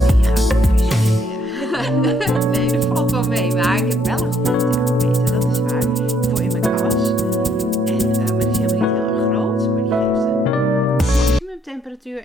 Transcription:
0.00 1.69 A3 medium
0.00 1.69 E4 medium
0.00 1.69 F#4 medium
0.00 1.69 C#5 medium
0.09 0.47 A1 loud
0.09 1.71 A4 medium
0.09 kick loud
0.09 low conga medium
0.09 shaker medium
0.23 shaker medium
0.37 open hi-hat medium
0.37 high conga medium
0.37 shaker medium
0.51 0.87 A1 medium
0.51 cross-stick loud
0.51 shaker medium
0.64 kick loud
0.64 low conga medium
0.64 shaker medium
0.78 shaker medium
0.91 1.16 A2 loud
0.91 snare medium
0.91 open hi-hat medium
0.91 high conga medium
0.91 low conga medium
0.91 shaker loud
1.05 high conga medium
1.05 shaker medium
1.73 2.27 C3 medium
1.73 2.27 C4 medium
1.73 2.27 D#4 medium
1.73 2.27 A#4 medium
1.73 2.27 D5 medium
2.26 4.41 B2 medium
2.26 6.60 B2 medium
2.26 10.41 B3 medium
2.26 4.41 B3 medium
2.26 6.60 D4 medium
2.26 4.42 D4 medium
2.26 6.60 A4 medium
2.26 4.42 A4 medium
2.26 2.35 C5 medium
2.26 4.43 C#5 medium
2.26 low conga medium
2.26 shaker medium
2.36 4.46 C#5 medium
2.42 shaker soft
2.55 high conga medium
2.55 shaker medium
2.69 shaker medium
2.82 low conga medium
2.82 shaker medium
2.96 shaker medium
3.09 high conga medium
3.09 low conga medium
3.09 shaker medium
3.23 high conga medium
3.23 shaker soft
3.37 shaker medium
3.51 shaker soft
3.64 high conga medium
3.64 shaker medium
3.78 shaker medium
3.91 shaker medium
4.05 high conga medium
4.05 shaker medium
4.18 high conga soft
4.18 low conga medium
4.18 shaker medium
4.33 shaker soft
4.45 6.59 B2 medium
4.45 6.60 B3 medium
4.45 6.60 D4 medium
4.45 6.60 A4 medium
4.45 6.61 B4 medium
4.45 4.53 B4 medium
4.45 low conga medium
4.45 shaker medium
4.54 6.64 C#5 medium
4.60 shaker soft
4.73 high conga medium
4.73 shaker medium
4.87 shaker medium
5.00 low conga medium
5.00 shaker medium
5.14 shaker medium
5.27 high conga medium
5.27 low conga medium
5.27 shaker loud
5.41 high conga medium
5.41 shaker soft
5.55 shaker medium
5.69 shaker soft
5.82 high conga medium
5.82 shaker medium
5.96 shaker medium
6.09 shaker medium
6.23 high conga medium
6.23 shaker medium
6.36 high conga soft
6.36 low conga medium
6.36 shaker medium
6.51 shaker soft
6.63 10.42 A2 medium
6.63 8.77 A3 medium
6.63 10.42 A3 medium
6.63 8.78 E4 medium
6.63 10.42 F#4 medium
6.63 8.78 F#4 medium
6.63 8.79 B4 medium
6.63 10.42 C#5 medium
6.63 8.79 C#5 medium
6.63 low conga medium
6.63 shaker medium
6.78 shaker medium
6.91 high conga medium
6.91 shaker medium
7.05 shaker medium
7.18 low conga medium
7.18 shaker medium
7.32 shaker medium
7.45 high conga medium
7.45 low conga medium
7.45 shaker loud
7.59 high conga medium
7.59 shaker soft
7.73 shaker medium
7.87 shaker soft
8.00 high conga medium
8.00 shaker medium
8.14 shaker medium
8.27 shaker medium
8.41 high conga medium
8.41 shaker medium
8.55 high conga soft
8.55 low conga medium
8.55 shaker medium
8.69 shaker medium
8.81 9.88 A3 medium
8.81 9.89 E4 medium
8.81 9.89 F#4 medium
8.81 9.89 B4 medium
8.81 9.90 C#5 medium
9.91 10.45 A3 medium
9.91 10.46 E4 soft
9.91 10.46 F#4 medium
9.91 10.46 B4 soft
9.91 10.46 E5 medium
10.45 11.00 C3 medium
10.45 10.99 C3 medium
10.45 11.00 G3 medium
10.45 10.99 A#3 medium
10.45 11.00 C4 medium
10.45 11.00 D#4 medium
10.45 11.00 A#4 medium
10.45 10.53 C#5 medium
10.45 10.99 D5 medium
10.53 11.04 D5 medium
10.99 11.38 B1 loud
10.99 11.39 B2 medium
10.99 11.39 A3 medium
10.99 11.39 B3 medium
10.99 11.39 D4 medium
10.99 11.39 A4 medium
10.99 11.08 B4 medium
10.99 kick loud
10.99 crash medium
10.99 low conga medium
10.99 shaker medium
11.09 11.39 C#5 medium
11.14 shaker medium
11.27 high conga medium
11.27 shaker medium

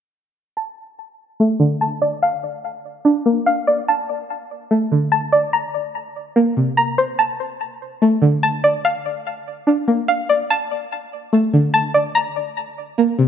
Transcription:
0.57 1.80 A5 loud
1.40 2.22 A3 medium
1.60 2.22 D3 medium
1.81 2.22 A5 loud
2.02 2.22 D5 medium
2.23 3.45 F5 loud
3.05 3.88 D4 medium
3.26 3.88 A#3 medium
3.46 3.88 F5 loud
3.67 3.88 D5 medium
3.88 5.11 A5 loud
4.71 5.53 A3 medium
4.92 5.53 D3 medium
5.12 5.53 A5 loud
5.32 5.53 D5 medium
5.53 6.76 A#5 loud
6.36 7.19 A#3 medium
6.57 7.19 C3 medium
6.77 7.19 A#5 loud
6.98 7.19 C5 medium
7.19 8.42 A5 loud
8.02 8.84 A3 medium
8.22 8.84 D3 medium
8.43 8.84 A5 loud
8.64 8.84 D5 medium
8.85 10.07 F5 loud
9.67 10.50 D4 medium
9.88 10.50 A#3 medium
10.08 10.50 F5 loud
10.29 10.50 D5 medium
10.50 11.73 A5 loud
11.33 12.15 A3 medium
11.53 12.15 D3 medium
11.74 12.15 A5 loud
11.94 12.15 D5 medium
12.15 13.28 A#5 loud
12.98 13.28 A#3 medium
13.19 13.28 C3 medium

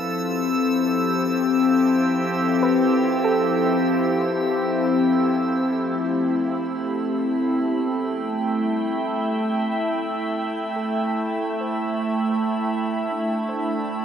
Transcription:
0.00 5.85 F3 medium
0.00 7.47 C4 medium
0.00 14.05 E4 medium
0.00 8.04 G4 medium
0.00 8.15 A4 medium
0.00 5.87 E6 medium
2.63 5.16 B4 medium
3.24 5.78 A4 medium
5.83 7.61 A3 medium
5.83 14.05 A3 medium
5.83 14.05 B5 medium
6.48 9.02 G4 medium
6.77 13.79 G5 medium
7.15 14.05 E5 medium
7.59 7.68 C4 medium
7.67 8.35 B3 loud
8.35 8.61 A3 medium
8.59 9.26 G3 medium
10.76 12.31 A4 medium
11.60 13.47 C5 medium
12.32 14.05 A4 soft
13.11 14.05 D4 loud
13.49 14.05 C5 medium
13.49 14.05 A5 medium

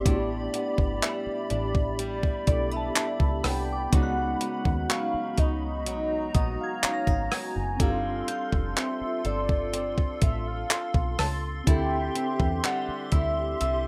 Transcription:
0.00 1.02 G3 medium
0.00 2.42 B3 medium
0.00 0.15 C4 medium
0.00 3.89 G4 medium
0.00 2.48 D5 loud
0.05 0.47 A1 loud
0.05 3.93 A2 medium
0.05 2.43 D4 medium
0.05 1.49 D4 medium
0.05 2.44 E4 medium
0.05 3.89 D5 medium
0.05 5.82 B5 medium
0.05 kick loud
0.05 closed hi-hat medium
0.09 0.14 F#4 medium
0.16 2.49 G4 medium
0.54 2.47 B3 medium
0.54 closed hi-hat medium
0.78 0.99 G1 loud
0.78 kick loud
1.02 1.98 G3 medium
1.02 2.88 E5 medium
1.02 clap loud
1.02 closed hi-hat medium
1.27 muted picked electric bass stroke soft
1.50 2.34 A1 medium
1.50 2.94 D4 medium
1.50 closed hi-hat medium
1.75 kick loud
1.99 4.02 G3 medium
1.99 closed hi-hat medium
2.23 kick loud
2.46 2.89 B1 medium
2.46 2.71 A3 medium
2.46 3.89 B3 soft
2.46 3.93 D4 soft
2.46 3.93 E4 soft
2.46 3.94 A4 medium
2.46 4.33 D5 medium
2.46 2.71 D5 medium
2.46 kick loud
2.46 closed hi-hat medium
2.71 3.43 B3 medium
2.71 3.47 E5 medium
2.76 2.94 A5 medium
2.95 3.93 D4 medium
2.95 4.37 A5 medium
2.95 clap loud
2.95 closed hi-hat medium
3.20 3.41 C#2 medium
3.20 kick medium
3.43 3.86 C2 medium
3.43 4.40 B3 medium
3.43 3.93 G5 loud
3.43 4.37 B5 medium
3.43 cross-stick medium
3.43 open hi-hat medium
3.73 4.63 D6 medium
3.90 4.34 C#2 loud
3.90 7.80 C#3 medium
3.90 7.75 B3 medium
3.90 7.76 D#4 medium
3.90 5.37 D#4 medium
3.90 7.76 F#4 medium
3.90 4.92 F#5 loud
3.90 kick loud
3.90 closed hi-hat medium
3.94 7.78 G#3 medium
3.94 7.77 F#4 medium
4.03 4.91 F#6 medium
4.41 6.34 B3 medium
4.41 closed hi-hat medium
4.65 4.86 D#2 medium
4.65 kick loud
4.89 5.85 F#3 medium
4.89 5.41 F5 loud
4.89 6.75 C#6 medium
4.89 clap loud
4.89 closed hi-hat medium
5.14 muted picked electric bass stroke soft
5.38 5.87 C#2 medium
5.38 6.83 D#4 medium
5.38 6.35 D#5 loud
5.38 kick medium
5.38 closed hi-hat medium
5.86 6.28 B1 medium
5.86 7.79 F#3 medium
5.86 7.78 A#5 medium
5.86 closed hi-hat medium
6.35 6.56 A#1 medium
6.35 7.30 B3 medium
6.35 6.58 D#5 loud
6.35 8.20 D#6 medium
6.35 kick loud
6.35 closed hi-hat medium
6.61 7.34 F5 loud
6.61 7.30 G#6 medium
6.83 7.07 C#4 medium
6.83 muted picked electric bass stroke soft
6.83 clap loud
6.83 closed hi-hat medium
6.93 8.73 A#6 medium
7.07 7.28 G#1 medium
7.07 7.90 D#4 medium
7.07 kick medium
7.31 7.90 B3 medium
7.31 7.83 G#5 loud
7.31 8.24 G#6 medium
7.31 cross-stick loud
7.31 open hi-hat medium
7.56 7.77 F#1 medium
7.77 8.22 G1 loud
7.77 11.67 G3 medium
7.77 11.62 C4 medium
7.77 11.63 D4 medium
7.77 11.63 F4 medium
7.77 11.63 A4 medium
7.77 9.24 A4 medium
7.77 13.88 C6 medium
7.77 kick loud
7.77 closed hi-hat medium
7.81 11.64 F4 medium
7.81 7.88 G4 medium
7.81 8.80 F5 loud
7.90 11.68 A4 medium
8.28 10.20 F4 medium
8.28 10.13 G6 medium
8.28 closed hi-hat medium
8.52 8.73 F1 medium
8.52 kick medium
8.76 9.73 C4 medium
8.76 9.26 E5 loud
8.76 clap loud
8.76 closed hi-hat medium
9.01 muted picked electric bass stroke medium
9.25 10.08 G1 loud
9.25 10.69 A4 medium
9.25 10.18 D5 loud
9.25 closed hi-hat medium
9.49 kick medium
9.73 12.15 C4 medium
9.73 closed hi-hat medium
9.98 kick medium
10.21 10.63 A1 medium
10.21 11.17 F4 medium
10.21 10.49 E5 loud
10.21 kick loud
10.21 closed hi-hat medium
10.47 11.19 F5 loud
10.70 12.67 A4 medium
10.70 clap loud
10.70 closed hi-hat medium
10.94 11.15 B1 medium
10.94 kick loud
11.18 11.61 C#2 medium
11.18 11.67 F4 medium
11.18 11.33 A5 loud
11.18 12.11 A6 medium
11.18 cross-stick loud
11.18 open hi-hat medium
11.64 12.09 D2 loud
11.64 13.88 D3 medium
11.64 13.88 C4 medium
11.64 13.88 E4 medium
11.64 13.12 E4 medium
11.64 13.88 G4 medium
11.64 13.88 E5 medium
11.64 12.66 G5 loud
11.64 kick loud
11.64 closed hi-hat medium
11.69 13.88 G4 medium
11.69 13.88 A4 medium
12.15 13.88 C4 medium
12.15 closed hi-hat medium
12.40 12.60 E2 medium
12.40 kick medium
12.64 13.59 G3 medium
12.64 13.13 F#5 loud
12.64 clap loud
12.64 closed hi-hat medium
12.89 muted picked electric bass stroke soft
13.12 13.54 D2 loud
13.12 13.88 E4 medium
13.12 13.88 E5 loud
13.12 13.60 E6 medium
13.12 kick loud
13.12 closed hi-hat medium
13.61 13.88 C2 medium
13.61 13.88 G3 medium
13.61 13.88 E6 medium
13.61 closed hi-hat medium

